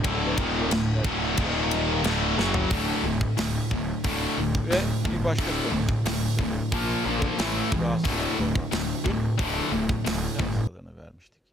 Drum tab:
RD |x-x-x-x-x-x-x---|----------------|----------------|----------------|
HH |----------------|o---o---o---o---|o---o---o---o---|o---o---o---o---|
SD |----o-------o-o-|----o-------o---|----o-------o---|----o-------o---|
FT |---------------o|----------------|----------------|----------------|
BD |o-o---o-o-------|o--o--o-o--o--o-|o--o--o-o--o--o-|o--o--o-o--o--o-|